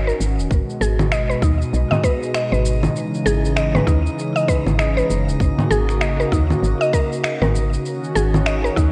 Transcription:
0.00 0.13 G#1 loud
0.00 0.48 D#3 medium
0.00 0.48 C#4 medium
0.00 2.92 F#4 medium
0.07 0.15 A#4 medium
0.07 shaker soft
0.20 0.40 G#1 medium
0.20 shaker medium
0.38 0.46 D#1 medium
0.38 shaker soft
0.50 0.62 G#1 loud
0.50 2.93 B2 medium
0.50 5.36 G#3 medium
0.50 8.92 D#4 medium
0.50 8.92 D#5 medium
0.50 kick loud
0.50 shaker soft
0.70 shaker soft
0.81 1.35 G#1 medium
0.81 1.11 G#4 loud
0.81 shaker medium
1.00 finger snap soft
1.00 low conga medium
1.00 shaker soft
1.12 1.28 D#5 medium
1.12 finger snap medium
1.12 shaker soft
1.30 1.41 B4 medium
1.30 shaker soft
1.42 1.64 D#2 medium
1.42 1.89 D#4 medium
1.42 kick medium
1.42 shaker medium
1.62 shaker soft
1.73 1.85 B1 medium
1.73 shaker soft
1.91 2.02 D#5 loud
1.91 low conga medium
1.91 shaker soft
2.04 2.33 B4 loud
2.04 kick loud
2.04 shaker medium
2.23 shaker soft
2.35 2.51 D#5 medium
2.35 finger snap medium
2.35 shaker soft
2.52 2.88 G#1 loud
2.52 2.59 B4 medium
2.52 shaker soft
2.66 shaker medium
2.83 low conga medium
2.83 shaker soft
2.95 7.81 C#3 medium
2.95 5.38 E3 medium
2.95 shaker soft
3.15 shaker soft
3.26 3.80 G#1 medium
3.26 3.55 G#4 loud
3.26 shaker medium
3.45 shaker soft
3.56 3.73 D#5 medium
3.56 finger snap medium
3.56 shaker soft
3.75 3.86 B4 medium
3.75 low conga medium
3.75 shaker soft
3.87 4.09 D#2 medium
3.87 4.34 D#4 medium
3.87 kick loud
3.87 shaker medium
4.06 shaker soft
4.19 shaker soft
4.36 4.47 D#5 loud
4.36 shaker soft
4.48 4.78 B4 medium
4.48 kick medium
4.48 shaker medium
4.66 5.02 G#1 medium
4.66 low conga medium
4.66 shaker soft
4.79 4.95 D#5 medium
4.79 finger snap medium
4.79 shaker soft
4.97 5.04 B4 medium
4.97 shaker soft
5.10 5.29 F#1 medium
5.10 shaker medium
5.28 5.36 D#1 medium
5.28 shaker soft
5.40 5.52 G#1 loud
5.40 7.83 A#3 medium
5.40 7.83 F#4 medium
5.40 kick loud
5.40 shaker soft
5.59 low conga medium
5.59 shaker soft
5.70 6.25 G#1 medium
5.70 6.00 G#4 loud
5.70 shaker medium
5.89 finger snap soft
5.89 shaker soft
6.01 6.18 D#5 medium
6.01 finger snap medium
6.01 shaker soft
6.20 6.31 A#4 medium
6.20 shaker soft
6.32 6.53 D#2 medium
6.32 6.79 D#4 medium
6.32 kick medium
6.32 shaker medium
6.50 low conga medium
6.50 shaker soft
6.62 6.74 G#1 medium
6.62 shaker soft
6.81 6.92 D#5 loud
6.81 shaker soft
6.93 7.23 A#4 loud
6.93 kick loud
6.93 shaker medium
7.12 shaker soft
7.23 7.40 D#5 medium
7.23 finger snap loud
7.23 shaker soft
7.41 7.78 G#1 loud
7.41 7.49 A#4 medium
7.41 low conga medium
7.41 shaker soft
7.55 shaker medium
7.73 shaker soft
7.85 8.92 D#3 medium
7.85 8.92 C#4 medium
7.85 8.92 F#4 medium
7.85 shaker soft
8.04 shaker soft
8.15 8.70 G#1 medium
8.15 8.45 G#4 medium
8.15 shaker medium
8.34 low conga medium
8.34 shaker soft
8.46 8.62 D#5 medium
8.46 finger snap loud
8.46 shaker soft
8.64 8.76 A#4 medium
8.64 shaker soft
8.76 8.92 D#2 medium
8.76 8.92 D#4 medium
8.76 kick medium
8.76 shaker medium

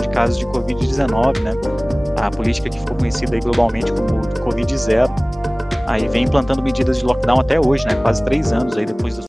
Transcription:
0.00 1.59 G1 medium
0.00 1.58 G3 medium
0.00 1.61 G3 medium
0.00 1.59 A#3 medium
0.00 1.59 D4 medium
0.00 1.60 F4 medium
0.00 1.61 F4 medium
0.00 1.61 A#4 medium
0.00 0.17 D5 loud
0.00 1.60 A5 medium
0.00 1.61 A5 medium
0.14 0.71 C5 loud
0.14 low bongo medium
0.14 shaker soft
0.26 kick loud
0.26 high bongo medium
0.26 shaker medium
0.41 shaker soft
0.54 shaker loud
0.68 0.83 A#4 medium
0.68 shaker soft
0.81 1.08 G4 loud
0.81 kick loud
0.81 low conga medium
0.81 shaker medium
0.96 shaker medium
1.08 1.65 A#4 loud
1.08 cross-stick medium
1.08 low bongo medium
1.08 low conga medium
1.08 shaker medium
1.23 cross-stick medium
1.23 shaker soft
1.36 kick loud
1.36 clap loud
1.36 high bongo medium
1.36 shaker medium
1.51 shaker soft
1.62 3.77 G1 medium
1.62 3.79 D#3 medium
1.62 3.76 G3 medium
1.62 3.79 A#3 medium
1.62 3.77 C4 medium
1.62 3.79 C4 medium
1.62 3.77 D4 medium
1.62 3.78 D#4 medium
1.62 3.78 A#4 medium
1.62 1.80 C5 medium
1.62 shaker medium
1.78 2.87 D5 loud
1.78 low bongo medium
1.78 shaker soft
1.90 kick loud
1.90 low conga medium
1.90 shaker medium
2.05 shaker soft
2.17 low bongo soft
2.17 shaker medium
2.33 low bongo medium
2.33 shaker medium
2.44 kick loud
2.44 high bongo medium
2.44 shaker medium
2.60 shaker soft
2.72 shaker loud
2.86 cross-stick medium
2.86 shaker soft
2.99 kick loud
2.99 low conga medium
2.99 shaker medium
3.15 cross-stick medium
3.15 shaker medium
3.27 low bongo medium
3.27 low conga medium
3.27 shaker loud
3.41 shaker soft
3.54 kick loud
3.54 clap medium
3.54 high bongo medium
3.54 shaker medium
3.69 cross-stick medium
3.69 shaker soft
3.80 5.95 G1 medium
3.80 5.95 G3 medium
3.80 5.97 G3 medium
3.80 5.95 D4 medium
3.80 5.95 D#4 medium
3.80 5.97 F4 medium
3.80 5.96 F4 medium
3.80 5.97 A#4 medium
3.80 3.96 A#4 medium
3.80 5.96 A#4 medium
3.80 7.86 D5 medium
3.80 shaker loud
3.96 4.48 C5 loud
3.96 low bongo medium
3.96 shaker soft
4.08 kick loud
4.08 low conga medium
4.08 shaker medium
4.23 shaker soft
4.35 cross-stick medium
4.35 low bongo soft
4.35 shaker medium
4.51 5.08 D5 loud
4.51 low bongo medium
4.51 shaker medium
4.63 kick medium
4.63 high bongo medium
4.63 shaker medium
4.78 shaker medium
4.90 shaker loud
5.05 5.20 G5 loud
5.05 shaker soft
5.17 6.03 F5 loud
5.17 kick loud
5.17 low conga medium
5.17 shaker medium
5.33 shaker medium
5.44 cross-stick medium
5.44 low bongo medium
5.44 low conga medium
5.44 shaker medium
5.59 cross-stick medium
5.59 shaker soft
5.72 kick medium
5.72 clap loud
5.72 high bongo medium
5.72 shaker medium
5.87 shaker soft
5.98 7.86 G1 medium
5.98 7.86 A3 medium
5.98 7.86 C4 medium
5.98 7.88 C4 medium
5.98 7.86 D4 medium
5.98 7.88 G4 medium
5.98 7.87 G4 medium
5.98 6.07 B4 medium
5.98 6.15 D5 loud
5.98 shaker loud
6.08 7.91 C5 medium
6.14 7.66 C5 loud
6.14 low bongo medium
6.14 shaker soft
6.26 kick loud
6.26 low conga medium
6.26 shaker medium
6.41 shaker soft
6.54 low bongo soft
6.54 shaker medium
6.69 shaker medium
6.81 kick loud
6.81 high bongo medium
6.81 shaker medium
6.96 shaker medium
7.08 high bongo medium
7.08 shaker loud
7.23 cross-stick loud
7.23 mid tom medium
7.23 high bongo medium
7.23 shaker soft
7.36 kick loud
7.36 low conga medium
7.36 shaker medium
7.51 cross-stick medium
7.51 shaker medium
7.63 7.79 D5 medium
7.63 low bongo medium
7.63 low conga medium
7.63 shaker medium
7.78 8.35 D#5 loud
7.78 shaker soft
7.89 8.44 G#1 medium
7.89 8.44 G#3 medium
7.89 8.45 B3 medium
7.89 8.44 B3 medium
7.89 8.45 D#4 medium
7.89 8.44 F#4 medium
7.89 8.45 F#4 medium
7.89 8.45 A#4 medium
7.89 kick loud
7.89 clap loud
7.89 high bongo medium
7.89 shaker medium
8.06 cross-stick medium
8.06 mid tom medium
8.06 shaker soft
8.17 shaker medium
8.32 8.45 F5 medium
8.32 low bongo medium
8.32 shaker soft
8.43 9.27 G3 medium
8.43 9.27 A#3 medium
8.43 9.27 D4 medium
8.43 9.27 F4 medium
8.43 9.27 A4 medium
8.43 8.96 F5 medium
8.43 kick loud
8.43 low conga medium
8.43 shaker medium
8.60 shaker soft
8.72 cross-stick medium
8.72 low bongo soft
8.72 shaker medium
8.87 low bongo medium
8.87 shaker medium
8.99 kick loud
8.99 high bongo medium
8.99 shaker medium
9.14 shaker soft

